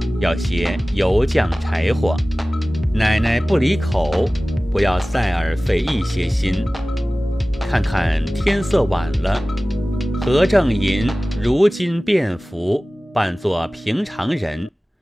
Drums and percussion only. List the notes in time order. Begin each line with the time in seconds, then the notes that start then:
0.01 closed hi-hat
0.45 kick, closed hi-hat
0.58 closed hi-hat
0.66 clap
0.79 kick, closed hi-hat
0.88 closed hi-hat
1.01 closed hi-hat
1.10 kick
1.31 closed hi-hat
1.44 kick, claves
1.53 clap
1.66 claves
1.75 closed hi-hat
2.18 kick, closed hi-hat
2.31 closed hi-hat
2.40 clap
2.53 claves
2.62 closed hi-hat
2.75 closed hi-hat
2.83 kick
3.05 closed hi-hat
3.18 kick, claves
3.26 clap
3.40 claves
3.48 closed hi-hat
3.92 kick, closed hi-hat
4.05 closed hi-hat
4.13 clap
4.27 kick, closed hi-hat
4.35 closed hi-hat
4.48 closed hi-hat
4.57 kick
4.79 closed hi-hat
4.92 kick, claves
5.00 clap
5.14 claves
5.23 closed hi-hat
5.66 kick, closed hi-hat
5.79 closed hi-hat
5.88 clap
6.01 claves
6.10 closed hi-hat
6.23 closed hi-hat
6.31 kick
6.53 closed hi-hat
6.66 kick, claves
6.75 clap
6.88 claves
6.97 closed hi-hat
7.40 kick, closed hi-hat
7.54 closed hi-hat
7.62 clap
7.75 kick, closed hi-hat
7.84 closed hi-hat
7.97 closed hi-hat
8.06 kick
8.27 closed hi-hat
8.40 kick, claves
8.49 clap
8.62 claves
8.71 closed hi-hat
9.14 kick, closed hi-hat
9.27 closed hi-hat
9.36 clap
9.49 claves
9.57 closed hi-hat
9.71 closed hi-hat
10.01 closed hi-hat
10.14 claves
10.22 clap
10.36 claves
10.45 closed hi-hat
10.88 closed hi-hat
11.01 closed hi-hat
11.09 clap
11.23 closed hi-hat
11.31 closed hi-hat
11.44 closed hi-hat